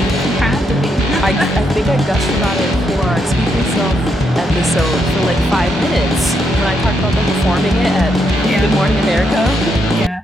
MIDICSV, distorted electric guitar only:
0, 0, Header, 1, 2, 480
1, 0, Start_track
1, 0, Tempo, 292683
1, 159, Time_signature, 4, 2, 24, 8
1, 16508, End_track
2, 0, Start_track
2, 0, Title_t, "Distorted electric guitar"
2, 0, Program_c, 0, 30
2, 163, Note_on_c, 0, 42, 94
2, 184, Note_on_c, 0, 54, 102
2, 187, Note_on_c, 0, 49, 101
2, 628, Note_off_c, 0, 42, 0
2, 638, Note_off_c, 0, 54, 0
2, 640, Note_off_c, 0, 49, 0
2, 663, Note_on_c, 0, 42, 82
2, 676, Note_on_c, 0, 49, 82
2, 868, Note_off_c, 0, 42, 0
2, 875, Note_off_c, 0, 49, 0
2, 1147, Note_on_c, 0, 42, 74
2, 1153, Note_on_c, 0, 49, 90
2, 1351, Note_off_c, 0, 42, 0
2, 1354, Note_off_c, 0, 49, 0
2, 1621, Note_on_c, 0, 42, 87
2, 1636, Note_on_c, 0, 49, 92
2, 1644, Note_on_c, 0, 54, 104
2, 2071, Note_off_c, 0, 42, 0
2, 2087, Note_off_c, 0, 49, 0
2, 2091, Note_off_c, 0, 54, 0
2, 2091, Note_on_c, 0, 42, 92
2, 2104, Note_on_c, 0, 49, 101
2, 2117, Note_on_c, 0, 54, 115
2, 2556, Note_off_c, 0, 42, 0
2, 2562, Note_off_c, 0, 49, 0
2, 2569, Note_off_c, 0, 54, 0
2, 2577, Note_on_c, 0, 42, 70
2, 2584, Note_on_c, 0, 49, 81
2, 2789, Note_off_c, 0, 42, 0
2, 2793, Note_off_c, 0, 49, 0
2, 3051, Note_on_c, 0, 42, 74
2, 3064, Note_on_c, 0, 49, 86
2, 3267, Note_off_c, 0, 42, 0
2, 3273, Note_off_c, 0, 49, 0
2, 3517, Note_on_c, 0, 42, 84
2, 3537, Note_on_c, 0, 49, 93
2, 3538, Note_on_c, 0, 54, 110
2, 3986, Note_off_c, 0, 42, 0
2, 3993, Note_on_c, 0, 40, 94
2, 3998, Note_off_c, 0, 49, 0
2, 4002, Note_off_c, 0, 54, 0
2, 4005, Note_on_c, 0, 47, 102
2, 4018, Note_on_c, 0, 52, 112
2, 4458, Note_off_c, 0, 40, 0
2, 4471, Note_off_c, 0, 47, 0
2, 4478, Note_on_c, 0, 40, 87
2, 4482, Note_off_c, 0, 52, 0
2, 4491, Note_on_c, 0, 47, 89
2, 4703, Note_off_c, 0, 40, 0
2, 4709, Note_off_c, 0, 47, 0
2, 4970, Note_on_c, 0, 47, 90
2, 4975, Note_on_c, 0, 40, 78
2, 5189, Note_off_c, 0, 47, 0
2, 5192, Note_off_c, 0, 40, 0
2, 5440, Note_on_c, 0, 40, 85
2, 5449, Note_on_c, 0, 47, 91
2, 5458, Note_on_c, 0, 52, 97
2, 5881, Note_off_c, 0, 40, 0
2, 5901, Note_off_c, 0, 47, 0
2, 5901, Note_on_c, 0, 40, 94
2, 5909, Note_off_c, 0, 52, 0
2, 5920, Note_on_c, 0, 47, 98
2, 5929, Note_on_c, 0, 52, 103
2, 6386, Note_off_c, 0, 40, 0
2, 6396, Note_off_c, 0, 47, 0
2, 6400, Note_off_c, 0, 52, 0
2, 6416, Note_on_c, 0, 40, 82
2, 6420, Note_on_c, 0, 47, 93
2, 6634, Note_off_c, 0, 40, 0
2, 6636, Note_off_c, 0, 47, 0
2, 6895, Note_on_c, 0, 40, 78
2, 6902, Note_on_c, 0, 47, 94
2, 7113, Note_off_c, 0, 40, 0
2, 7117, Note_off_c, 0, 47, 0
2, 7374, Note_on_c, 0, 40, 95
2, 7389, Note_on_c, 0, 47, 97
2, 7397, Note_on_c, 0, 52, 108
2, 7842, Note_off_c, 0, 40, 0
2, 7847, Note_off_c, 0, 47, 0
2, 7854, Note_off_c, 0, 52, 0
2, 7859, Note_on_c, 0, 40, 94
2, 7866, Note_on_c, 0, 47, 105
2, 7878, Note_on_c, 0, 52, 102
2, 8332, Note_off_c, 0, 52, 0
2, 8337, Note_off_c, 0, 47, 0
2, 8338, Note_on_c, 0, 52, 115
2, 8349, Note_off_c, 0, 40, 0
2, 8355, Note_on_c, 0, 40, 95
2, 8357, Note_on_c, 0, 47, 98
2, 8807, Note_off_c, 0, 40, 0
2, 8827, Note_off_c, 0, 47, 0
2, 8827, Note_on_c, 0, 40, 90
2, 8829, Note_off_c, 0, 52, 0
2, 8846, Note_on_c, 0, 47, 103
2, 8849, Note_on_c, 0, 52, 116
2, 9267, Note_off_c, 0, 52, 0
2, 9285, Note_off_c, 0, 47, 0
2, 9286, Note_on_c, 0, 52, 100
2, 9298, Note_off_c, 0, 40, 0
2, 9305, Note_on_c, 0, 47, 89
2, 9317, Note_on_c, 0, 40, 93
2, 9759, Note_off_c, 0, 40, 0
2, 9772, Note_off_c, 0, 47, 0
2, 9779, Note_on_c, 0, 40, 98
2, 9787, Note_off_c, 0, 52, 0
2, 9791, Note_on_c, 0, 47, 104
2, 9806, Note_on_c, 0, 52, 105
2, 10229, Note_off_c, 0, 52, 0
2, 10242, Note_off_c, 0, 47, 0
2, 10249, Note_on_c, 0, 52, 114
2, 10255, Note_off_c, 0, 40, 0
2, 10262, Note_on_c, 0, 47, 104
2, 10275, Note_on_c, 0, 40, 98
2, 10711, Note_off_c, 0, 40, 0
2, 10720, Note_off_c, 0, 47, 0
2, 10731, Note_on_c, 0, 40, 94
2, 10735, Note_off_c, 0, 52, 0
2, 10740, Note_on_c, 0, 47, 96
2, 10755, Note_on_c, 0, 52, 103
2, 11202, Note_off_c, 0, 52, 0
2, 11209, Note_off_c, 0, 47, 0
2, 11221, Note_off_c, 0, 40, 0
2, 11221, Note_on_c, 0, 52, 112
2, 11229, Note_on_c, 0, 47, 104
2, 11241, Note_on_c, 0, 40, 79
2, 11672, Note_off_c, 0, 40, 0
2, 11678, Note_on_c, 0, 42, 105
2, 11682, Note_off_c, 0, 52, 0
2, 11685, Note_off_c, 0, 47, 0
2, 11716, Note_on_c, 0, 49, 97
2, 11745, Note_on_c, 0, 54, 111
2, 13583, Note_off_c, 0, 42, 0
2, 13585, Note_off_c, 0, 49, 0
2, 13591, Note_on_c, 0, 50, 98
2, 13617, Note_off_c, 0, 54, 0
2, 13630, Note_on_c, 0, 57, 106
2, 13660, Note_on_c, 0, 62, 109
2, 15477, Note_off_c, 0, 50, 0
2, 15484, Note_on_c, 0, 45, 99
2, 15516, Note_off_c, 0, 57, 0
2, 15524, Note_on_c, 0, 52, 108
2, 15531, Note_off_c, 0, 62, 0
2, 15555, Note_on_c, 0, 57, 115
2, 16508, Note_off_c, 0, 45, 0
2, 16508, Note_off_c, 0, 52, 0
2, 16508, Note_off_c, 0, 57, 0
2, 16508, End_track
0, 0, End_of_file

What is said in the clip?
It had to be. I, I think I gushed about it for our Speak Yourself episode for like five minutes when I talked about them performing it at yeah. Good Morning America. Yeah.